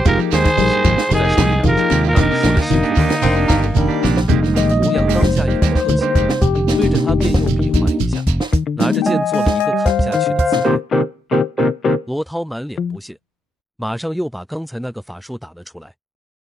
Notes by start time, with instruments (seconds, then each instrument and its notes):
0.05 fingered electric bass F1, clean electric guitar G#3 A#3 D#4 G4, tine electric piano D#4 G4 G#4 A#4, alto saxophone F4, trumpet A#4, kick, ride bell, shekere
0.18 clean electric guitar F3 A#3 D#4 G4, shekere
0.31 fingered electric bass D#2, clean electric guitar G#3 A#3 D#4 G4, alto saxophone G#4, trumpet C5, snare, ride bell, shekere
0.44 clean electric guitar D#3, kick, snare, ride bell, shekere
0.57 fingered electric bass A#1, clean electric guitar G3, tine electric piano D#4 G4 G#4 A#4, snare, ride bell, shekere
0.72 clean electric guitar A#3 D#4 G4, shekere
0.84 fingered electric bass G#1, clean electric guitar F3 G#3 A#3 D#4 G4, kick, ride bell, shekere
0.98 snare, shekere
1.11 fingered electric bass F1, tine electric piano D#4 G4 G#4 A#4, trumpet G#4, snare, ride bell, shekere
1.15 alto saxophone D#4
1.24 clean electric guitar A#3 D#4 G4, shekere
1.37 fingered electric bass C2, clean electric guitar F3 G#3 A#3 D#4 G4, kick, snare, ride bell, shekere
1.51 shekere
1.63 fingered electric bass F1, clean electric guitar D#3, tine electric piano D#4 G4 G#4 A#4, alto saxophone F4, kick, ride bell, shekere
1.68 trumpet A#4
1.77 clean electric guitar F3 A#3 D#4 G4, shekere
1.90 fingered electric bass D#2, clean electric guitar C3 G#3 A#3 D#4 G4, snare, ride bell, shekere
2.04 alto saxophone F4, shekere
2.09 trumpet A#4
2.16 fingered electric bass F1, clean electric guitar D#3 A#3 D4 G4, tine electric piano D4 D#4 A#4, kick, snare, ride bell, shekere
2.21 alto saxophone D#4, trumpet A#4
2.30 clean electric guitar C3 A#3 D4 G4, shekere
2.43 fingered electric bass A#1, clean electric guitar D3 D#3 A#3 D4 G4, snare, ride bell, shekere
2.57 alto saxophone A#3, kick, snare, ride bell, shekere
2.61 trumpet D#4
2.70 fingered electric bass F1, clean electric guitar D#3, tine electric piano D4 D#4 A#4, snare, ride bell, shekere
2.83 clean electric guitar A#3 D4 G4, muted clean electric guitar stroke, shekere
2.95 fingered electric bass D#2, clean electric guitar D3 D#3 A#3 D4 G4, kick, open hi-hat, shekere
3.09 snare, ride bell, shekere
3.22 fingered electric bass F1, baritone saxophone C4, tine electric piano D4 D#4 A#4, muted clean electric guitar stroke, ride bell, shekere
3.35 clean electric guitar A#3 D4 G4, shekere
3.48 fingered electric bass G1, clean electric guitar D#3 D4 G4, baritone saxophone A#3, muted clean electric guitar stroke, kick, snare, ride bell, shekere
3.63 clean electric guitar D3, ride bell, shekere
3.75 fingered electric bass F1, clean electric guitar D#3, baritone saxophone G3, tine electric piano D4 D#4 A#4, kick, ride bell, shekere
3.88 clean electric guitar A#3 D4 G4, shekere
4.02 fingered electric bass A#1, clean electric guitar C3 D#3 A#3 D4 G4, snare, shekere
4.16 snare, shekere
4.28 fingered electric bass F1, clean electric guitar C3 G#3 A#3 D#4 G4, tine electric piano G3 G#3 A#3 D#4, kick, closed hi-hat, shekere
4.41 clean electric guitar D3 A#3 D#4, muted clean electric guitar stroke, snare, shekere
4.54 clean electric guitar D#3 G#3 A#3 D#4 G4, tine electric piano D#5, snare, closed hi-hat, shekere
4.69 fingered electric bass A#1, tine electric piano D#5, closed hi-hat, shekere
4.82 clean electric guitar F3, closed hi-hat, shekere
4.95 fingered electric bass F1, clean electric guitar A#3 D#4 G4, shekere
5.07 clean electric guitar G#3 A#3 D#4 G4, open hi-hat, shekere
5.21 fingered electric bass F1, clean electric guitar G#3, tine electric piano C5, kick, snare, shekere
5.35 snare, closed hi-hat, shekere
5.47 clean electric guitar G3 A#3 D#4 G4, shekere
5.61 fingered electric bass D#2, clean electric guitar G3 G#3 A#3 D#4 G4, kick, snare, closed hi-hat, shekere
5.72 tine electric piano B4, kick, snare
5.76 tine electric piano C5, shekere
5.88 fingered electric bass D2, clean electric guitar D#3, closed hi-hat, shekere
5.99 clean electric guitar D3 A#3 D#4 G4, tine electric piano B4
6.03 tine electric piano C5, shekere
6.15 fingered electric bass F1, clean electric guitar G#3 A#3 D#4 G4, kick, closed hi-hat, shekere
6.29 clean electric guitar C3, snare, shekere
6.41 fingered electric bass F1, tine electric piano G4, kick, closed hi-hat, shekere
6.55 clean electric guitar D3, shekere
6.67 tine electric piano A#3 D4 D#4, snare, closed hi-hat, shekere
6.81 fingered electric bass F1, clean electric guitar C3, snare, closed hi-hat, shekere
6.94 clean electric guitar C3, snare, closed hi-hat, shekere
7.08 fingered electric bass F1, clean electric guitar D#3, shekere
7.21 clean electric guitar G3, snare, open hi-hat, shekere
7.34 fingered electric bass F1, kick, snare, shekere
7.46 clean electric guitar D3, closed hi-hat, shekere
7.59 clean electric guitar D#3, shekere
7.73 fingered electric bass A#1, tine electric piano A#3 D4 D#4, kick, closed hi-hat, shekere
7.87 muted clean electric guitar stroke, kick, closed hi-hat, shekere
8.00 fingered electric bass A#1, closed hi-hat, shekere
8.13 clean electric guitar C3, snare, shekere
8.27 fingered electric bass F1, kick, closed hi-hat, shekere
8.40 snare, shekere
8.53 clean electric guitar D#3, kick, closed hi-hat
8.67 clean electric guitar D3
8.80 clean electric guitar F3, tine electric piano G3 G#3 A#3 D#4, snare, closed hi-hat
8.93 closed hi-hat
9.02 tine electric piano G5, closed hi-hat
9.06 clean electric guitar F3, tine electric piano D#5 G#5
9.33 clean electric guitar G#3, tine electric piano D#5 G#5, open hi-hat
9.46 clean electric guitar G#3, kick, snare
9.60 tine electric piano D#5 G#5, closed hi-hat
9.73 clean electric guitar G3
9.85 clean electric guitar G3, tine electric piano C5 F5, kick, snare, closed hi-hat
9.99 kick
10.12 clean electric guitar D#3, tine electric piano C5 F5, snare, closed hi-hat
10.26 clean electric guitar D3
10.39 tine electric piano C5 F5, kick, closed hi-hat
10.52 clean electric guitar C3, snare
10.65 clean electric guitar A#2 C3 D#3, tine electric piano G4 A#4 C5
10.91 clean electric guitar A#2 C3 D#3, tine electric piano G4 A#4 C5
11.31 clean electric guitar A#2 C3 D#3, tine electric piano G4 A#4 C5
11.58 clean electric guitar A#2 C3 D#3, tine electric piano G4 A#4 C5
11.84 clean electric guitar A#2 C3 D#3, tine electric piano G4 A#4 C5
12.78 clean electric guitar F3